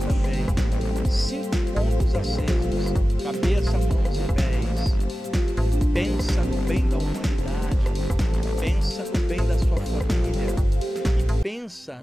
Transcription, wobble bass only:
0.10 G1
0.57 A1
1.05 G1
2.15 G2
2.24 A#1
2.72 G1
3.91 G1
4.38 A1
4.86 G1
5.96 G2
6.05 A#1
6.53 G1
6.76 G1
7.38 F1
7.72 G1
8.19 A1
8.67 G1
9.77 G2
9.86 A#1
10.34 G1

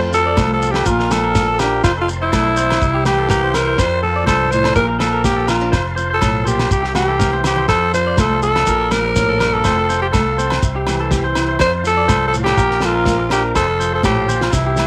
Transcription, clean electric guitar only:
Already playing: C5
0.26 D5
0.75 A4
0.85 A#4
0.99 A#4
1.24 A#4
1.48 A4
1.59 A#4
1.84 C5
1.97 A4
2.08 muted clean electric guitar stroke
2.22 C5
2.33 A4
2.57 C5
2.94 G4
3.19 A4
3.30 A#4
3.44 C5
3.67 C5
3.78 C5
4.16 D5
4.26 C5
4.64 A4
4.75 A#4
4.88 A#4
4.99 A4
5.13 A#4
5.37 A4
5.48 A#4
5.72 C5
5.96 C5
6.10 C5
6.21 A4
6.45 C5
6.83 G4
7.08 A4
7.19 A#4
7.33 C5
7.58 C5
7.69 C5
8.07 D5
8.18 C5
8.56 A4
8.67 A#4
8.80 A#4
8.91 muted clean electric guitar stroke
9.05 A#4
9.29 A4
9.41 A#4
9.65 C5
9.78 A4
9.89 C5
10.03 C5
10.14 A4
10.38 C5
10.76 G4
11.00 A4
11.11 G4
11.24 C5
11.49 C5
11.59 C5
11.97 D5
12.08 C5
12.45 A4
12.57 A#4
12.70 A#4
12.82 A4
12.95 A#4
13.20 muted clean electric guitar stroke
13.31 A#4
13.56 C5
13.68 A4
13.80 C5
13.94 C5
14.04 A4
14.29 C5
14.67 G4

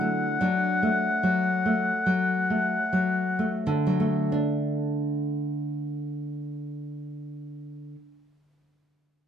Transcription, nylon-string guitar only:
Already playing: D3 F#3 E4
0.01 A3
0.41 F#3 D4
0.83 A3
1.23 F#3
1.66 A3
2.06 F#3
2.50 A3
2.93 F#3
3.39 A3
3.67 D3
3.87 F#3
4.00 A3
4.32 D4

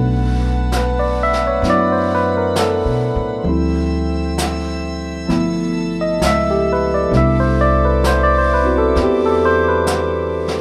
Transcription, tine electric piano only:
Already playing: F#3 A3 B3 D4
0.77 B4
0.99 D5
1.23 E5
1.47 C#5
1.63 B3 D4 E4
1.70 D5
1.92 C5
2.15 B4
2.37 A#4
2.59 A4
3.43 F3 G3 C4
3.49 E4
5.28 F3 A3 B3 E4
6.01 D#5
6.26 E5
6.51 G4
6.73 B4
6.94 D5
7.09 G3 B3 D4
7.14 E4 E5
7.40 C5
7.61 D5
7.85 B4
8.07 C5
8.23 D5
8.38 C5
8.54 B4
8.63 C4 E4 F#4
8.78 A4
9.03 G4
9.26 A4
9.45 C5
9.68 B4

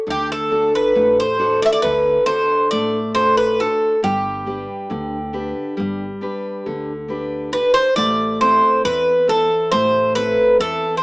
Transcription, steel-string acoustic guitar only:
0.07 D3
0.50 D4 F#4 A4
0.95 A3
1.39 D4 F#4 A4
1.83 D3
2.26 D4 F#4 A4
2.72 A3
3.15 D4 F#4 A4
3.59 D4 F#4 A4
4.03 G3
4.46 D4 G4 B4
4.90 D3
5.33 D4 G4 B4
5.77 G3
6.21 D4 G4 B4
6.66 D3
7.08 D4 G4 B4
7.52 D4 G4 B4
7.97 A3
8.41 C4 E4 A4
8.85 E3
9.28 E4 A4 C5
9.73 A3
10.16 C4 E4 A4
10.60 E3

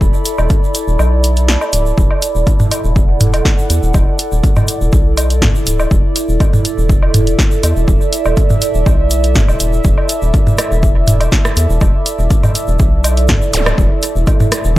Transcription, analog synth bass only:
0.01 E1
0.39 E1
0.88 E1
0.99 B1
1.73 D1
1.98 E1
2.35 E1
2.84 E1
3.70 E2
3.83 E1
3.94 E1
4.32 E1
4.81 E1
4.93 B1
5.67 D1
5.91 E1
6.29 E1
6.78 E1
7.63 E2
7.76 E1
7.88 E1
8.26 E1
8.75 E1
8.86 B1
9.35 G1
9.49 E1
9.60 E1
9.85 E1
10.22 E1
10.71 E1
11.57 E2
11.70 E1
11.81 E1
12.19 E1
12.68 E1
12.80 B1
13.53 D1
13.78 E1
14.16 E1
14.65 E1

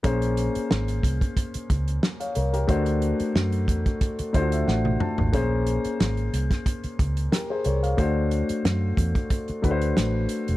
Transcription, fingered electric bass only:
0.05 A#1
0.56 muted fingered electric bass stroke
0.71 G#1
1.04 C2
1.55 muted fingered electric bass stroke
1.70 C#2
2.37 C2
2.69 D2
3.20 muted fingered electric bass stroke
3.35 F#2
3.69 E2
4.20 muted fingered electric bass stroke
4.35 D2
4.68 A1
5.19 G#1
5.34 A#1
5.85 muted fingered electric bass stroke
6.00 G#1
6.33 C2
6.84 muted fingered electric bass stroke
7.00 C#2
7.66 C2
7.99 D2
8.50 muted fingered electric bass stroke
8.65 F#2
8.98 E2
9.50 muted fingered electric bass stroke
9.64 D2
9.98 A1
10.49 E1

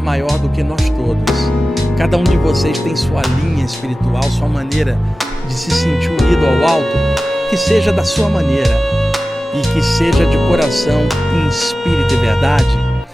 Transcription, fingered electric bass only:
Already playing: D#2
0.30 C#2
1.06 G#1
1.28 C#2
1.77 G1
2.26 F#1
3.02 F1
3.25 F1
4.00 A#1
4.72 G#1
5.71 E2
6.19 D#2
6.95 C#2
7.67 F2
8.16 D#2
8.92 G#1
9.63 A1
10.13 G#1
10.89 A#1
11.11 F#1
11.87 F#1
12.59 B1

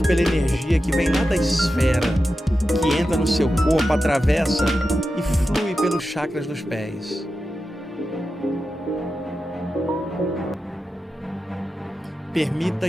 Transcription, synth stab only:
0.04 D#4 G4 G#4 A#4
0.92 C#4 D#4 G#4 C5
1.06 C#4 D#4 G#4 C5
1.37 C#4 D#4 G#4 C5
1.81 C#4 D#4 G#4 C5
2.69 D#4 E4 F#4 B4
2.82 D#4 E4 F#4 B4
3.13 D#4 E4 F#4 A#4
3.57 D#4 E4 F#4 B4
4.45 D4 D#4 F4 A#4
4.59 D4 D#4 F4 A#4
4.90 D4 D#4 F4 A#4
5.78 D#4 G4 G#4 A#4
6.22 D#4 F4 G4 G#4 A#4
6.36 D#4 F4 G4 G#4 A#4
6.66 D#4 F4 G4 G#4 A#4
7.10 D#4 F4 G4 G#4 A#4
7.98 C#4 D#4 G#4 A#4 C5
8.12 C#4 D#4 G#4 A#4 C5
8.42 C#4 D#4 G#4 A#4 C5
8.86 C#4 D#4 G#4 A#4 C5
9.75 D#4 E4 F#4 B4 C#5
9.88 D#4 E4 F#4 B4 C#5
10.19 D#4 E4 F#4 B4 C#5

